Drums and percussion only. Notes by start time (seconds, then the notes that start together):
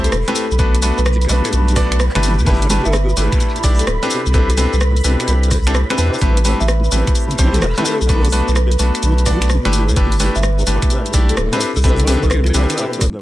0.04 closed hi-hat, shaker
0.12 cross-stick, shaker
0.28 closed hi-hat, shaker
0.36 open hi-hat, shaker
0.51 shaker
0.59 kick, closed hi-hat, shaker
0.75 closed hi-hat, shaker
0.82 open hi-hat, shaker
0.98 shaker
1.06 cross-stick, shaker
1.21 closed hi-hat, shaker
1.29 open hi-hat, shaker
1.45 finger snap, closed hi-hat, shaker
1.53 closed hi-hat, shaker
1.68 closed hi-hat, shaker
1.76 kick, cross-stick, open hi-hat, shaker
1.92 finger snap, closed hi-hat, shaker
2.00 cross-stick, shaker
2.15 finger snap, closed hi-hat, shaker
2.23 open hi-hat, shaker
2.39 shaker
2.46 kick, closed hi-hat, shaker
2.62 closed hi-hat, shaker
2.70 open hi-hat, shaker
2.85 shaker
2.93 cross-stick, shaker
3.09 shaker
3.17 open hi-hat, shaker
3.32 finger snap, kick, closed hi-hat, shaker
3.40 closed hi-hat, shaker
3.56 closed hi-hat, shaker
3.64 kick, open hi-hat, shaker
3.79 closed hi-hat, shaker
3.87 cross-stick, shaker
4.03 closed hi-hat, shaker
4.11 open hi-hat, shaker
4.26 shaker
4.34 kick, closed hi-hat, shaker
4.50 closed hi-hat, shaker
4.58 open hi-hat, shaker
4.73 shaker
4.81 cross-stick, shaker
4.97 closed hi-hat, shaker
5.04 open hi-hat, shaker
5.20 finger snap, closed hi-hat, shaker
5.28 closed hi-hat, shaker
5.43 closed hi-hat, shaker
5.51 kick, cross-stick, open hi-hat, shaker
5.67 finger snap, closed hi-hat, shaker
5.75 cross-stick, shaker
5.90 finger snap, closed hi-hat, shaker
5.98 open hi-hat, shaker
6.14 shaker
6.21 kick, closed hi-hat, shaker
6.37 closed hi-hat, shaker
6.45 open hi-hat, shaker
6.61 shaker
6.68 cross-stick, shaker
6.84 shaker
6.92 open hi-hat, shaker
7.07 finger snap, kick, closed hi-hat, shaker
7.15 closed hi-hat, shaker
7.31 closed hi-hat, shaker
7.39 kick, open hi-hat, shaker
7.54 closed hi-hat, shaker
7.62 cross-stick, shaker
7.78 closed hi-hat, shaker
7.86 open hi-hat, shaker
8.01 shaker
8.09 kick, closed hi-hat, shaker
8.25 closed hi-hat, shaker
8.32 open hi-hat, shaker
8.48 shaker
8.56 cross-stick, shaker
8.71 closed hi-hat, shaker
8.79 open hi-hat, shaker
8.95 finger snap, closed hi-hat, shaker
9.03 closed hi-hat, shaker
9.18 closed hi-hat, shaker
9.26 kick, cross-stick, open hi-hat, shaker
9.42 finger snap, closed hi-hat, shaker
9.50 cross-stick, shaker
9.65 finger snap, closed hi-hat, shaker
9.73 open hi-hat, shaker
9.89 shaker
9.96 kick, closed hi-hat, shaker
10.12 closed hi-hat, shaker
10.20 open hi-hat, shaker
10.35 shaker
10.43 cross-stick, shaker
10.59 shaker
10.67 open hi-hat, shaker
10.82 finger snap, kick, closed hi-hat, shaker
10.90 closed hi-hat, shaker
11.06 closed hi-hat, shaker
11.14 kick, open hi-hat, shaker
11.29 closed hi-hat, shaker
11.37 cross-stick, shaker
11.53 closed hi-hat, shaker
11.61 open hi-hat, shaker
11.76 shaker
11.84 kick, closed hi-hat, shaker
12.00 closed hi-hat, shaker
12.07 open hi-hat, shaker
12.23 kick, shaker
12.31 cross-stick, shaker
12.46 closed hi-hat, shaker
12.54 open hi-hat, shaker
12.70 finger snap, closed hi-hat, shaker
12.78 closed hi-hat, shaker
12.93 closed hi-hat, shaker
13.01 kick, cross-stick, open hi-hat, shaker